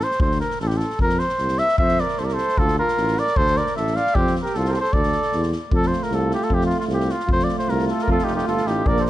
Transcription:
0.01 0.20 C5 medium
0.01 snare soft
0.11 snare soft
0.20 0.42 D2 medium
0.20 0.39 C5 medium
0.20 kick loud
0.31 snare soft
0.40 0.59 A#4 medium
0.40 snare soft
0.50 snare soft
0.60 0.82 A1 loud
0.60 0.69 A4 medium
0.60 snare soft
0.67 0.78 G4 medium
0.67 snare soft
0.77 1.00 A4 medium
0.77 snare soft
0.90 snare soft
0.99 1.22 F2 loud
0.99 1.20 A#4 loud
0.99 kick medium
1.09 snare soft
1.19 1.60 C5 medium
1.19 snare soft
1.29 snare soft
1.38 1.61 C2 medium
1.38 snare soft
1.48 snare soft
1.58 1.78 E5 loud
1.58 snare soft
1.68 snare soft
1.78 2.01 F2 loud
1.78 2.02 C5 medium
1.78 2.01 E5 loud
1.78 kick loud
1.88 snare soft
1.98 2.21 A#4 medium
1.98 2.20 D5 loud
1.98 snare soft
2.08 snare soft
2.17 2.41 C2 medium
2.17 2.28 A4 medium
2.17 2.26 C5 medium
2.17 snare soft
2.24 2.35 A#4 medium
2.24 2.34 D5 medium
2.28 snare soft
2.33 2.60 A4 medium
2.33 2.60 C5 loud
2.38 snare soft
2.49 snare soft
2.57 2.80 D2 medium
2.57 2.78 F4 medium
2.57 2.78 A4 loud
2.57 kick medium
2.68 snare soft
2.78 3.19 F4 medium
2.78 3.20 A#4 loud
2.88 snare soft
2.97 3.19 A1 medium
2.97 snare soft
3.07 snare soft
3.17 3.38 A#4 medium
3.17 3.38 D5 loud
3.17 snare soft
3.27 snare soft
3.36 3.59 D2 loud
3.36 3.58 A4 medium
3.36 3.58 C5 loud
3.36 kick loud
3.47 snare soft
3.56 3.76 A#4 medium
3.56 3.75 D5 loud
3.56 snare soft
3.66 snare soft
3.76 3.98 A1 medium
3.76 3.96 A4 medium
3.76 3.97 E5 medium
3.76 snare soft
3.87 snare soft
3.95 4.19 D5 medium
3.95 4.16 F5 loud
3.95 snare soft
4.07 snare soft
4.15 4.37 F2 loud
4.15 4.36 C4 medium
4.15 4.35 G4 loud
4.15 kick medium
4.27 snare soft
4.36 snare soft
4.42 4.59 G4 medium
4.42 4.56 A#4 medium
4.42 snare soft
4.54 4.77 C2 medium
4.54 4.68 F4 medium
4.54 4.67 A4 medium
4.54 snare soft
4.65 4.71 C5 medium
4.65 snare soft
4.69 4.75 G4 medium
4.69 4.73 A4 medium
4.69 4.75 A#4 medium
4.73 4.81 A4 medium
4.73 4.80 C5 loud
4.73 snare soft
4.81 4.93 A4 medium
4.81 4.94 C5 loud
4.81 snare soft
4.93 5.16 D2 medium
4.93 5.52 A4 loud
4.93 5.52 D5 loud
4.93 kick loud
5.03 snare soft
5.12 snare soft
5.22 snare soft
5.32 5.55 E2 medium
5.32 snare soft
5.43 snare soft
5.52 snare soft
5.71 5.93 F2 loud
5.71 7.24 A3 medium
5.71 7.25 F4 medium
5.71 kick loud
5.75 5.89 A4 loud
5.82 snare soft
5.87 6.04 C5 medium
5.93 snare soft
6.03 6.16 A#4 medium
6.03 snare soft
6.11 6.33 C2 loud
6.11 6.32 A4 medium
6.11 snare soft
6.31 6.45 G4 medium
6.31 snare soft
6.42 6.55 A4 medium
6.42 snare soft
6.50 6.72 F2 loud
6.50 6.65 G4 loud
6.50 kick medium
6.61 snare soft
6.66 6.77 F4 medium
6.66 snare soft
6.79 6.85 F4 medium
6.79 snare soft
6.88 7.10 C2 loud
6.88 snare soft
6.94 7.13 G4 medium
7.00 snare soft
7.09 7.30 F4 medium
7.09 snare soft
7.20 snare soft
7.27 7.49 F2 medium
7.27 8.86 A3 medium
7.27 8.87 F4 medium
7.27 kick loud
7.32 7.45 C5 loud
7.39 snare soft
7.44 7.56 D5 medium
7.48 snare soft
7.58 7.71 C5 medium
7.58 snare soft
7.68 7.90 C2 loud
7.68 7.87 A#4 medium
7.68 snare soft
7.78 snare soft
7.87 8.04 A4 loud
7.87 7.92 A#4 medium
7.87 snare soft
7.99 8.10 A#4 medium
7.99 snare soft
8.08 8.18 F2 loud
8.08 8.25 F4 loud
8.08 kick medium
8.12 8.25 A4 medium
8.19 snare soft
8.24 8.44 F1 medium
8.24 8.35 D#4 medium
8.24 8.35 G4 medium
8.24 snare soft
8.35 8.46 D#4 medium
8.35 8.46 G4 medium
8.35 snare soft
8.46 8.64 G1 medium
8.46 8.69 F4 medium
8.46 8.68 A4 medium
8.46 snare soft
8.57 snare soft
8.65 8.83 A1 medium
8.65 8.89 D#4 medium
8.65 8.89 G4 medium
8.65 snare soft
8.85 9.07 A#1 medium
8.85 9.10 A#3 medium
8.85 9.10 D4 medium
8.85 9.01 A#4 medium
8.85 9.02 D5 loud
8.85 kick loud
8.96 9.06 A4 medium
8.96 snare soft
9.00 9.05 C5 medium
9.00 9.08 D5 medium
9.04 9.09 A#4 medium
9.04 9.10 C5 medium
9.04 snare soft

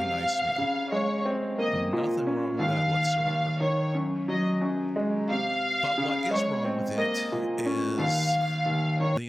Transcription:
0.00 1.93 C3 loud
0.00 0.88 F5 loud
0.58 2.60 C#3 medium
0.91 2.60 G#3 medium
0.91 1.22 C#5 medium
1.25 2.60 C4 medium
1.58 2.60 A#3 medium
1.58 1.76 D#5 medium
1.93 2.60 A#2 medium
2.27 2.60 C#4 medium
2.59 3.25 D#2 loud
2.59 3.57 F5 medium
3.26 3.94 D#2 medium
3.61 3.95 D#3 medium
3.61 3.91 C#5 medium
3.95 4.60 F#2 medium
4.28 5.30 F#3 medium
4.28 4.46 D#5 medium
4.61 5.29 F#2 medium
4.96 5.30 G#3 medium
5.30 7.32 C3 medium
5.30 6.27 F5 loud
5.97 7.99 C#3 medium
6.31 7.99 G#3 medium
6.31 6.61 C#5 medium
6.65 7.99 C4 medium
6.98 7.99 A#3 medium
6.98 7.15 D#5 medium
7.32 7.99 A#2 medium
7.66 7.99 C#4 medium
7.98 8.64 D#2 loud
7.98 8.96 F5 loud
8.66 9.18 D#2 medium
9.00 9.18 D#3 medium
9.00 9.18 C#5 medium

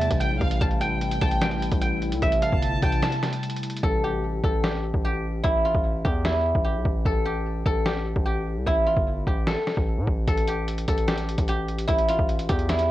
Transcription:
0.00 0.57 C3 medium
0.00 3.79 G3 medium
0.00 3.79 A3 medium
0.00 0.57 E4 medium
0.00 1.53 E5 loud
0.00 0.20 G5 medium
0.00 0.17 A5 medium
0.00 closed hi-hat medium
0.11 0.32 A1 loud
0.11 kick loud
0.11 closed hi-hat medium
0.20 0.81 G5 medium
0.20 0.40 G5 medium
0.20 closed hi-hat medium
0.31 0.40 B1 loud
0.41 0.60 A1 loud
0.41 0.60 F5 medium
0.41 kick loud
0.41 closed hi-hat soft
0.51 closed hi-hat medium
0.61 1.19 A1 loud
0.61 3.80 C3 medium
0.61 3.80 E4 medium
0.61 1.21 A5 loud
0.61 kick loud
0.61 closed hi-hat medium
0.71 closed hi-hat medium
0.81 1.41 G5 medium
0.81 2.18 G5 loud
0.81 closed hi-hat medium
1.01 closed hi-hat medium
1.11 closed hi-hat medium
1.21 1.70 A1 loud
1.21 2.66 A5 loud
1.21 kick loud
1.21 closed hi-hat medium
1.31 closed hi-hat medium
1.41 1.81 G5 medium
1.41 snare loud
1.41 closed hi-hat medium
1.51 closed hi-hat medium
1.62 closed hi-hat medium
1.72 2.14 A1 loud
1.72 kick loud
1.72 closed hi-hat medium
1.82 2.83 G5 medium
1.82 closed hi-hat medium
2.02 closed hi-hat soft
2.12 2.22 C2 loud
2.12 closed hi-hat medium
2.22 2.51 A1 loud
2.22 2.48 E5 loud
2.22 kick loud
2.22 closed hi-hat medium
2.32 closed hi-hat medium
2.42 4.09 F5 medium
2.42 3.39 A5 loud
2.42 closed hi-hat medium
2.52 2.81 G1 loud
2.52 kick loud
2.62 closed hi-hat medium
2.82 3.02 A1 loud
2.82 4.38 G5 medium
2.82 kick loud
2.82 closed hi-hat medium
2.92 closed hi-hat medium
3.02 4.48 A5 medium
3.02 snare loud
3.02 closed hi-hat medium
3.12 closed hi-hat medium
3.23 snare medium
3.23 closed hi-hat medium
3.33 closed hi-hat medium
3.43 closed hi-hat medium
3.50 closed hi-hat medium
3.56 closed hi-hat medium
3.63 closed hi-hat medium
3.70 closed hi-hat medium
3.77 closed hi-hat medium
3.83 4.41 A1 loud
3.83 4.43 A4 medium
3.83 kick loud
4.04 4.63 G4 medium
4.44 4.92 A1 loud
4.44 6.63 A4 medium
4.44 kick loud
4.64 5.04 G4 medium
4.64 snare loud
4.94 5.42 A1 loud
4.94 kick loud
5.05 6.04 G4 medium
5.43 5.73 A1 loud
5.43 5.71 E4 loud
5.43 kick loud
5.65 6.31 F4 medium
5.75 6.04 A1 loud
5.75 kick loud
6.05 6.53 E2 loud
6.05 6.64 G4 medium
6.05 kick loud
6.25 8.66 E4 medium
6.25 snare loud
6.55 6.77 A1 loud
6.55 kick loud
6.64 7.25 G4 medium
6.75 6.85 B1 loud
6.85 7.05 A1 loud
6.85 kick loud
7.05 7.63 A1 loud
7.05 7.65 A4 loud
7.05 kick loud
7.25 7.85 G4 medium
7.66 8.14 A1 loud
7.66 9.47 A4 loud
7.66 kick loud
7.86 8.25 G4 medium
7.86 snare loud
8.16 8.58 A1 loud
8.16 kick loud
8.26 9.27 G4 medium
8.56 8.66 C2 loud
8.66 8.95 A1 loud
8.66 8.93 E4 loud
8.66 kick loud
8.87 11.39 F4 medium
8.97 9.26 G1 loud
8.97 kick loud
9.27 9.56 A1 loud
9.27 10.48 G4 medium
9.27 kick loud
9.47 10.27 A4 medium
9.47 snare loud
9.67 snare medium
9.77 9.99 A1 loud
9.77 kick loud
9.97 10.07 A2 loud
10.07 10.27 A1 loud
10.07 kick loud
10.27 10.86 A1 loud
10.27 10.88 A4 medium
10.27 kick loud
10.27 closed hi-hat medium
10.37 closed hi-hat medium
10.47 11.07 G4 medium
10.47 closed hi-hat medium
10.68 closed hi-hat medium
10.78 closed hi-hat medium
10.88 11.36 A1 loud
10.88 12.91 A4 medium
10.88 kick loud
10.88 closed hi-hat medium
10.98 closed hi-hat medium
11.08 11.48 G4 medium
11.08 snare loud
11.08 closed hi-hat medium
11.18 closed hi-hat medium
11.29 closed hi-hat medium
11.38 11.87 A1 loud
11.38 kick loud
11.38 closed hi-hat medium
11.48 12.49 G4 medium
11.48 closed hi-hat medium
11.69 closed hi-hat soft
11.79 closed hi-hat medium
11.88 12.18 A1 loud
11.88 12.15 E4 loud
11.88 kick loud
11.88 closed hi-hat medium
11.99 closed hi-hat medium
12.09 12.75 F4 medium
12.09 closed hi-hat medium
12.19 12.48 A1 loud
12.19 kick loud
12.29 closed hi-hat medium
12.39 closed hi-hat medium
12.49 12.91 E2 loud
12.49 12.91 G4 medium
12.49 kick loud
12.49 closed hi-hat medium
12.59 closed hi-hat medium
12.69 12.91 E4 medium
12.69 snare loud
12.69 closed hi-hat medium
12.79 closed hi-hat medium

